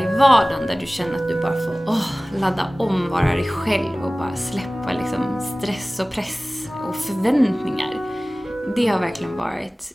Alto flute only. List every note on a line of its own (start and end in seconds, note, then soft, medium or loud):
0.00 0.70 C#5 medium
0.98 2.02 B4 medium
3.17 3.57 G#4 medium
3.55 3.96 E4 medium
3.95 4.37 C#4 medium
4.36 6.28 B3 medium
6.65 7.03 D#4 medium
7.02 7.39 E4 medium
7.37 8.46 F#4 medium
8.45 8.83 B4 medium
8.81 9.16 A4 medium
9.17 9.40 G#4 medium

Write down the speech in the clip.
i vardagen där du känner att du bara får oh, ladda om, vara dig själv och bara släppa liksom, stress och press och förväntningar. Det har verkligen varit